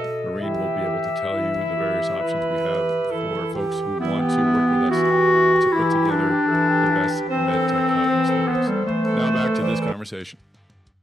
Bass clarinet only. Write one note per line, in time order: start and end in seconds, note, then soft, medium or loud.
0.00 0.30 B2 soft
0.40 1.20 E3 soft
1.30 2.11 E3 soft
2.21 3.00 E3 soft
3.11 3.89 E3 soft
3.99 4.80 E3 medium
4.90 5.62 E3 medium
5.72 6.40 E3 medium
6.50 7.20 E3 medium
7.30 7.99 E3 medium
8.09 8.76 E3 medium
8.85 9.52 E3 medium
9.60 9.92 E3 medium